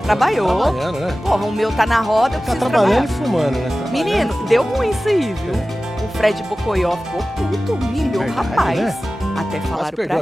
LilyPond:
<<
  \new Staff \with { instrumentName = "Flute" } { \time 4/4 \key a \minor \tempo 4 = 98 f''8 a''16 c'''8. r8 a''8 a''8 c'''16 a''16 g''8~ | g''16 e''8 f''8. e''8 f''8 gis''8 b''16 gis''16 g''8~ | g''16 e''8 f''16 e''8 f''8 e''16 g''8 a''16 c'''16 a''16 g''8~ | g''16 r8 f''16 e''8 f''8 e''16 g''8 a''16 c'''16 bes''16 a''8 | }
  \new Staff \with { instrumentName = "Cavaquinho" } { \time 4/4 \key a \minor <d' a' c'' f''>8 <d' a' c'' f''>16 <d' a' c'' f''>16 r8 <d' a' c'' f''>16 <a' c'' f''>16 <d' a' c'' f''>16 <a' c'' f''>16 <d' a' c'' f''>16 <d' a' c'' f''>16 r16 <a' c'' f''>16 <d' a' c'' f''>16 <a' c'' f''>16 | <d' a' b' f''>8 <d' a' b' f''>16 <d' a' b' f''>16 r8 <d' a' b' f''>16 <a' b' f''>16 <d' gis' b' e''>16 <gis' b' e''>16 <d' gis' b' e''>16 <d' gis' b' e''>16 r16 <gis' b' e''>16 <d' gis' b' e''>16 <gis' b' e''>16 | <g' c'' e'' a''>8 <g' c'' e'' a''>16 <g' c'' e'' a''>16 r8 <g' c'' e'' a''>16 <c'' e'' a''>16 <g' c'' e'' a''>16 <c'' e'' a''>16 <g' c'' e'' a''>16 <g' c'' e'' a''>16 r16 <c'' e'' a''>16 <g' c'' e'' a''>16 <c'' e'' a''>16 | <g' bes' d'' f''>8 <g' bes' d'' f''>16 <g' bes' d'' f''>16 r8 <g' bes' d'' f''>16 <bes' d'' f''>16 <e' bes' c'' e''>16 <bes' c'' e''>16 <e' bes' c'' e''>16 <e' bes' c'' e''>16 r16 <bes' c'' e''>16 <e' bes' c'' e''>16 <bes' c'' e''>16 | }
  \new Staff \with { instrumentName = "Nylon-string guitar" } { \time 4/4 \key a \minor << { <a c' f'>16 <a c' f'>8. <a c' f'>8. <a c' f'>16 <a c' f'>8 r16 <a c' f'>8. <a c' f'>8 | <a d' f'>16 <a d' f'>8. <a d' f'>8. <b d' aes'>4 <b d' gis'>8. <b d' gis'>8 | <e' g' c''>16 r16 <e' g' c''>8 r16 <e' g' c''>8. <e' g' c''>8. <e' g' c''>8. <e' g' c''>16 r16 | <d' f' bes'>16 <d' f' bes'>8. <d' f' bes'>8 r16 <g bes e'>4 <g bes e'>8. <g bes e'>8 | } \\ { d4 a,4 d4 a,4 | b,4 b,4 e4 b,4 | a4 e4 a4 e4 | g4 d4 c4 g,4 | } >> }
  \new Staff \with { instrumentName = "Nylon-string guitar" } { \clef bass \time 4/4 \key a \minor d4 d4 a,8 r16 d16 a,8. d16 | b,4 b,4 e8 r16 e16 b,8. bes,16 | a,4 a,4 e8 r16 a,16 e8. a,16 | g,4 bes,4 c8 r16 c16 g8. c16 | }
  \new DrumStaff \with { instrumentName = "Drums" } \drummode { \time 4/4 <hh bd>16 ss16 hh16 <hh bd ss>16 <hh bd>16 <hh ss>16 hh16 <bd ss>16 <hh bd>16 <hh ss>16 hh16 <hh bd ss>16 <hh bd>16 ss16 hh16 <bd ss>16 | <hh bd>16 ss16 hh16 <hh bd ss>16 <hh bd>16 <hh ss>16 hh16 <bd ss>16 <hh bd>16 <hh ss>16 hh16 <hh bd ss>16 <hh bd>16 <hh ss>16 hh16 <hh bd ss>16 | <hh bd>16 ss16 hh16 <hh bd ss>16 <hh bd>16 <hh ss>16 hh16 <bd ss>16 <hh bd>16 <hh ss>16 hh16 <hh bd ss>16 <hh bd>16 ss16 hh16 <bd ss>16 | <hh bd>16 ss16 hh16 <hh bd ss>16 <hh bd>16 <hh ss>16 hh16 <bd ss>16 <hh bd>16 <hh ss>16 hh16 <hh bd ss>16 <hh bd>16 <hh ss>16 hh16 <hh bd ss>16 | }
>>